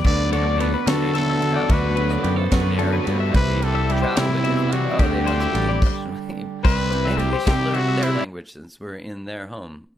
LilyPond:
<<
  \new Staff \with { instrumentName = "Clean electric guitar" } { \time 6/8 \key c \lydian \tempo 4. = 73 b'8 a'16 d''8 b'16 fis'8 e''16 e''8 d''16 | fis'8 b'16 d''8 c''16 b'8 a'16 b'8 e''16 | c''8 b'16 e''8 c''16 g'8 e''16 e''8 d''16 | g'8 c''16 e''8 d''16 r4. |
c''8 b'16 e''8 c''16 g'8 e''16 e''8 d''16 | }
  \new Staff \with { instrumentName = "Trumpet" } { \time 6/8 \key c \lydian d''8 d''8 b'8 a'8 a'4 | b'4 r2 | b'8 a'8 g'8 e'4 fis'8 | g'2 r4 |
b'4 g'8 g'8 fis'8 e'8 | }
  \new Staff \with { instrumentName = "Clean electric guitar" } { \time 6/8 \key c \lydian << { r8 fis'8 a'8 fis'4. | r8 fis'8 g'16 a'16 fis'4. | r8 g'8 e'2 | r8 d'16 e'16 d'16 e'16 r4. |
r2. | } \\ { d4 b4 d4 | d4 b4 d4 | c4 g8 a,8 b,8 c8 | d4 g2~ |
g4. r4. | } >> }
  \new Staff \with { instrumentName = "Overdriven electric guitar" } { \time 6/8 \key c \lydian <d fis b fis'>8 <d fis b fis'>8 r8 <d fis b fis'>8 <d fis b fis'>8 <d fis b fis'>8 | <d fis b fis'>8 <d fis b fis'>8 r8 <d fis b fis'>8 <d fis b fis'>8 <d fis b fis'>8 | <e g c' e'>8 <e g c' e'>8 r8 <e g c' e'>8 <e g c' e'>8 <e g c' e'>8 | <d a c' fis'>8 <d a c' fis'>8 r2 |
<c g c' e'>8 <c g c' e'>8 r8 <c g c' e'>8 <c g c' e'>8 <c g c' e'>8 | }
  \new Staff \with { instrumentName = "Fingered electric bass" } { \clef bass \time 6/8 \key c \lydian d,4. d4. | d,4 fis,8 fis,4 g,8 | c,4. c4. | d,4 a,,8 r4. |
c,4. c4. | }
  \new DrumStaff \with { instrumentName = "Drums" } \drummode { \time 6/8 <cymc bd>8 cymr8 cymr8 <cymr sn>8 cymr8 cymr8 | <bd cymr>8 cymr8 cymr8 <bd cymr sn>8 cymr8 cymr8 | <bd cymr>8 cymr8 cymr8 <cymr sn>8 cymr8 cymr8 | <bd cymr>8 cymr8 cymr8 <cymc bd>4. |
<cymc bd>8 cymr8 cymr8 <bd cymr sn>8 cymr8 cymr8 | }
>>